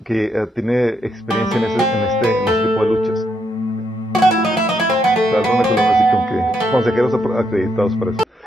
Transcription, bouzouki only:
1.30 1.51 G3 medium
1.51 1.79 A3 medium
1.79 2.23 C4 medium
2.24 2.47 B3 medium
2.47 3.26 A3 medium
4.15 4.22 E4 medium
4.15 4.18 F#4 medium
4.22 4.30 F#4 medium
4.31 4.44 E4 medium
4.45 4.57 D#4 medium
4.57 4.68 E4 medium
4.69 4.79 D#4 medium
4.80 4.91 E4 medium
4.90 5.03 C4 medium
5.04 5.16 B3 medium
5.16 5.44 A3 medium
5.44 5.64 B3 medium
5.64 5.77 C4 medium
5.77 6.53 B3 medium
6.54 6.61 B3 soft
6.60 7.76 A3 medium
8.19 8.23 A4 medium

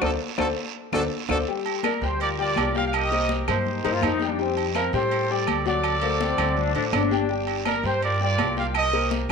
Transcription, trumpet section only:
1.85 2.02 A#4 medium
2.05 2.22 C5 medium
2.22 2.40 F4 medium
2.22 2.39 A#4 medium
2.22 2.30 D5 loud
2.41 2.91 F4 medium
2.41 2.90 A#4 medium
2.41 2.74 D5 loud
2.77 2.82 F5 medium
2.87 2.94 F5 medium
2.95 3.49 G4 medium
2.95 3.63 A#4 medium
2.95 3.31 D#5 loud
3.50 4.18 D#4 medium
3.50 4.18 G4 medium
3.50 4.18 C5 medium
4.76 4.92 A#4 medium
4.95 5.63 G4 medium
4.95 5.63 A4 medium
4.95 5.30 C5 loud
5.31 5.48 D5 loud
5.50 5.66 D5 loud
5.68 7.08 F#4 medium
5.68 7.08 A4 medium
5.68 7.08 D5 loud
7.67 7.83 A#4 medium
7.86 8.03 C5 medium
8.04 8.22 F4 medium
8.04 8.22 A#4 medium
8.04 8.20 D5 loud
8.23 8.73 F4 medium
8.23 8.73 A#4 medium
8.23 8.56 D5 loud
8.60 8.67 F5 medium
8.77 9.30 G4 medium
8.77 9.31 A#4 medium
8.77 9.10 D#5 loud

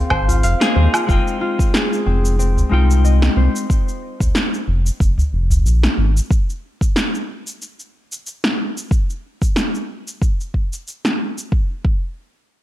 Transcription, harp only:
0.00 2.06 C4 medium
0.00 0.28 F4 medium
0.00 1.40 G#4 medium
0.10 0.75 C5 loud
0.28 0.93 F4 medium
0.43 2.10 F5 medium
0.75 2.73 C5 medium
0.94 1.08 F4 medium
1.08 1.40 F4 medium
1.41 2.71 F4 medium
1.74 4.01 G#4 medium
2.06 2.38 C4 medium
2.39 5.39 C4 medium
2.71 5.24 F4 medium
3.04 4.83 D#5 medium
3.37 5.35 C5 medium

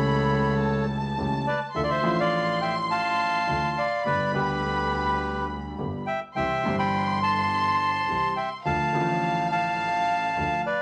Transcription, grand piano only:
0.00 1.11 C#2 medium
0.00 1.10 C#3 medium
0.00 1.09 E3 medium
0.00 1.10 A3 medium
0.00 1.11 C#4 medium
0.00 1.12 G4 medium
1.17 1.42 C#2 soft
1.17 1.42 C#3 medium
1.17 1.42 E3 soft
1.17 1.42 A3 soft
1.17 1.42 C#4 soft
1.17 1.42 G4 soft
1.75 1.99 D2 soft
1.75 1.99 D3 soft
1.75 1.99 E3 soft
1.75 1.99 A3 soft
1.75 1.99 D4 soft
1.75 1.99 F4 soft
2.02 3.40 A1 medium
2.02 3.40 A2 medium
2.02 3.39 F3 medium
2.02 3.40 A3 medium
2.02 3.40 D4 medium
2.02 3.41 F4 medium
3.47 3.71 D2 soft
3.47 3.72 D3 soft
3.47 3.71 E3 soft
3.47 3.72 A3 soft
3.47 3.72 D4 soft
3.47 3.72 F4 soft
4.05 4.30 G1 soft
4.05 4.29 G2 medium
4.05 4.29 D3 soft
4.05 4.30 G3 soft
4.05 4.29 B3 soft
4.05 4.30 G4 soft
4.33 5.71 D2 medium
4.33 5.71 D3 medium
4.33 5.70 G3 medium
4.33 5.71 B3 medium
4.33 5.72 G4 medium
5.78 6.03 G1 soft
5.78 6.02 G2 soft
5.78 6.02 D3 soft
5.78 6.02 G3 soft
5.78 6.03 B3 soft
5.78 6.03 G4 soft
6.36 6.60 C2 soft
6.36 6.60 C3 soft
6.36 6.60 E3 soft
6.36 6.60 G3 soft
6.36 6.60 C4 soft
6.36 6.60 G4 soft
6.63 8.01 G1 medium
6.63 8.01 G2 medium
6.63 8.00 E3 medium
6.63 8.01 G3 medium
6.63 8.02 C4 medium
6.63 8.02 G4 medium
8.08 8.32 C2 soft
8.08 8.32 C3 soft
8.08 8.32 E3 soft
8.08 8.32 G3 soft
8.08 8.32 C4 soft
8.08 8.33 G4 soft
8.65 8.89 D2 medium
8.65 8.89 D3 soft
8.65 8.89 F3 soft
8.65 8.90 A3 soft
8.65 8.90 F4 soft
8.93 10.30 A1 medium
8.93 10.30 A2 medium
8.93 10.29 D3 medium
8.93 10.30 F3 medium
8.93 10.30 A3 medium
8.93 10.31 F4 medium
10.38 10.61 D2 soft
10.38 10.61 D3 soft
10.38 10.61 F3 soft
10.38 10.61 A3 soft
10.38 10.61 F4 soft

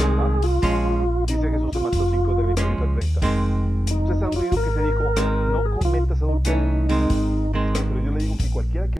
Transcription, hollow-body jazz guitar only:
0.00 0.38 D#3 soft
0.00 0.39 G#3 soft
0.00 0.39 C4 medium
0.62 1.03 F3 medium
0.62 1.03 G#3 medium
0.62 1.04 C#4 medium
2.58 2.97 F3 soft
2.58 2.98 G#3 soft
2.58 2.98 C#4 soft
3.22 4.22 D#3 medium
3.22 4.23 G#3 medium
3.22 4.23 C4 medium
5.16 5.56 D#3 soft
5.16 5.56 G#3 soft
5.16 5.57 C4 medium
6.45 6.85 E3 soft
6.45 6.86 A3 medium
6.45 6.86 C#4 medium
6.89 7.45 D#3 soft
6.89 7.46 G#3 medium
6.89 7.46 C4 medium
7.54 8.35 D#3 soft
7.54 8.36 G#3 medium
7.54 8.36 C4 medium

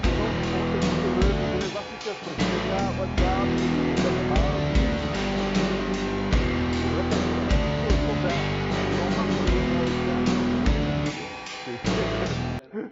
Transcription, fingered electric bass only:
0.04 1.18 E1 loud
1.22 1.58 D2 medium
1.61 muted fingered electric bass stroke soft
2.38 2.75 A1 medium
2.78 3.15 E1 medium
3.17 4.32 E1 loud
4.36 4.72 D2 medium
4.75 5.12 D2 medium
5.15 6.29 G1 loud
6.32 7.47 E1 loud
7.51 7.87 D2 medium
7.89 8.26 D2 medium
8.29 9.44 G1 medium
9.48 10.63 E1 medium
10.66 11.03 D2 medium
11.05 muted fingered electric bass stroke soft
11.84 12.22 A1 medium
12.25 12.59 E1 medium

